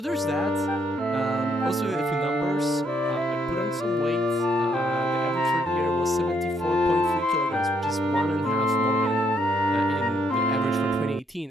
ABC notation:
X:1
M:6/8
L:1/16
Q:3/8=64
K:Gdor
V:1 name="Flute"
d4 g2 e4 g2 | f4 d2 d2 e2 c2 | d4 a2 g4 b2 | a4 f2 a4 c'2 |
g2 a2 b2 c'4 a2 | b4 b2 c'2 z4 |]
V:2 name="Cor anglais"
B6 A6 | A3 B3 c6 | d6 c6 | c4 z2 c6 |
B6 A6 | B6 F6 |]
V:3 name="Viola"
D6 C6 | D6 E6 | F6 E6 | F6 F3 E3 |
D6 C6 | D6 C6 |]
V:4 name="Trombone" clef=bass
G,,6 A,,6 | D,6 C,6 | B,,6 C,6 | F,,8- F,,2 z2 |
G,,6 A,,6 | G,,6 A,,6 |]